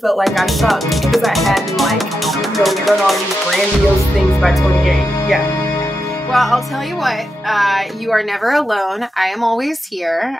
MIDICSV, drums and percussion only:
0, 0, Header, 1, 2, 480
1, 0, Start_track
1, 0, Key_signature, 4, "minor"
1, 0, Tempo, 434783
1, 294, Time_signature, 4, 2, 24, 8
1, 11179, End_track
2, 0, Start_track
2, 0, Title_t, "Drums"
2, 293, Note_on_c, 9, 36, 120
2, 294, Note_on_c, 9, 42, 78
2, 404, Note_off_c, 9, 36, 0
2, 404, Note_off_c, 9, 42, 0
2, 414, Note_on_c, 9, 42, 54
2, 524, Note_off_c, 9, 42, 0
2, 534, Note_on_c, 9, 46, 106
2, 644, Note_off_c, 9, 46, 0
2, 654, Note_on_c, 9, 42, 53
2, 764, Note_off_c, 9, 42, 0
2, 773, Note_on_c, 9, 36, 116
2, 774, Note_on_c, 9, 42, 79
2, 884, Note_off_c, 9, 36, 0
2, 884, Note_off_c, 9, 42, 0
2, 894, Note_on_c, 9, 42, 54
2, 1004, Note_off_c, 9, 42, 0
2, 1014, Note_on_c, 9, 46, 105
2, 1074, Note_on_c, 9, 42, 65
2, 1124, Note_off_c, 9, 46, 0
2, 1134, Note_off_c, 9, 42, 0
2, 1134, Note_on_c, 9, 42, 54
2, 1244, Note_off_c, 9, 42, 0
2, 1253, Note_on_c, 9, 36, 118
2, 1253, Note_on_c, 9, 42, 82
2, 1364, Note_off_c, 9, 36, 0
2, 1364, Note_off_c, 9, 42, 0
2, 1373, Note_on_c, 9, 42, 55
2, 1483, Note_off_c, 9, 42, 0
2, 1492, Note_on_c, 9, 46, 106
2, 1603, Note_off_c, 9, 46, 0
2, 1612, Note_on_c, 9, 42, 55
2, 1722, Note_off_c, 9, 42, 0
2, 1732, Note_on_c, 9, 42, 83
2, 1733, Note_on_c, 9, 36, 118
2, 1842, Note_off_c, 9, 42, 0
2, 1844, Note_off_c, 9, 36, 0
2, 1853, Note_on_c, 9, 42, 56
2, 1963, Note_off_c, 9, 42, 0
2, 1973, Note_on_c, 9, 46, 107
2, 2083, Note_off_c, 9, 46, 0
2, 2094, Note_on_c, 9, 42, 54
2, 2204, Note_off_c, 9, 42, 0
2, 2213, Note_on_c, 9, 36, 109
2, 2213, Note_on_c, 9, 42, 83
2, 2323, Note_off_c, 9, 42, 0
2, 2324, Note_off_c, 9, 36, 0
2, 2333, Note_on_c, 9, 42, 52
2, 2444, Note_off_c, 9, 42, 0
2, 2452, Note_on_c, 9, 46, 112
2, 2563, Note_off_c, 9, 46, 0
2, 2573, Note_on_c, 9, 42, 54
2, 2684, Note_off_c, 9, 42, 0
2, 2693, Note_on_c, 9, 36, 104
2, 2693, Note_on_c, 9, 42, 79
2, 2803, Note_off_c, 9, 42, 0
2, 2804, Note_off_c, 9, 36, 0
2, 2813, Note_on_c, 9, 42, 53
2, 2923, Note_off_c, 9, 42, 0
2, 2932, Note_on_c, 9, 46, 111
2, 2992, Note_on_c, 9, 42, 66
2, 3042, Note_off_c, 9, 46, 0
2, 3052, Note_off_c, 9, 42, 0
2, 3052, Note_on_c, 9, 42, 55
2, 3163, Note_off_c, 9, 42, 0
2, 3173, Note_on_c, 9, 36, 104
2, 3173, Note_on_c, 9, 42, 81
2, 3283, Note_off_c, 9, 42, 0
2, 3284, Note_off_c, 9, 36, 0
2, 3293, Note_on_c, 9, 42, 57
2, 3403, Note_off_c, 9, 42, 0
2, 3413, Note_on_c, 9, 36, 107
2, 3413, Note_on_c, 9, 46, 112
2, 3524, Note_off_c, 9, 36, 0
2, 3524, Note_off_c, 9, 46, 0
2, 3534, Note_on_c, 9, 42, 54
2, 3644, Note_off_c, 9, 42, 0
2, 3653, Note_on_c, 9, 36, 105
2, 3654, Note_on_c, 9, 42, 82
2, 3764, Note_off_c, 9, 36, 0
2, 3764, Note_off_c, 9, 42, 0
2, 3773, Note_on_c, 9, 36, 96
2, 3774, Note_on_c, 9, 42, 55
2, 3884, Note_off_c, 9, 36, 0
2, 3885, Note_off_c, 9, 42, 0
2, 3894, Note_on_c, 9, 36, 106
2, 3894, Note_on_c, 9, 46, 114
2, 4004, Note_off_c, 9, 36, 0
2, 4005, Note_off_c, 9, 46, 0
2, 4014, Note_on_c, 9, 36, 95
2, 4014, Note_on_c, 9, 42, 54
2, 4124, Note_off_c, 9, 36, 0
2, 4125, Note_off_c, 9, 42, 0
2, 4133, Note_on_c, 9, 38, 109
2, 4133, Note_on_c, 9, 39, 90
2, 4133, Note_on_c, 9, 43, 108
2, 4244, Note_off_c, 9, 38, 0
2, 4244, Note_off_c, 9, 39, 0
2, 4244, Note_off_c, 9, 43, 0
2, 11179, End_track
0, 0, End_of_file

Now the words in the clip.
felt like I sucked because I hadn't like you know done all these grandiose things by 28. Yeah. Well, I'll tell you what, uh, you are never alone. I am always here.